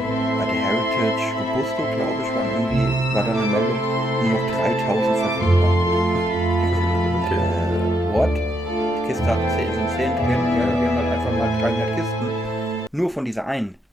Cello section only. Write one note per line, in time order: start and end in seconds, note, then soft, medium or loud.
0.04 0.80 A2 soft
0.91 1.70 A2 soft
1.81 2.60 A2 medium
2.71 3.49 C3 medium
3.60 4.39 C3 medium
4.50 5.31 C3 medium
5.41 6.22 F2 medium
6.33 7.12 F2 medium
7.23 8.05 F2 medium
8.16 9.05 D2 medium
9.17 10.07 E2 medium
10.20 11.13 E2 soft
11.26 12.22 A2 soft
12.35 12.87 A2 soft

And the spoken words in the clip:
bei der Heritage Robusto, glaube ich, waren irgendwie, war dann eine Meldung, nur noch 3000 verfügbar. Denkst du so, Okay. äh, what? Die Kiste hat, zehn- sind 10 drin? Ja. die haben halt einfach mal 300 Kisten nur von dieser einen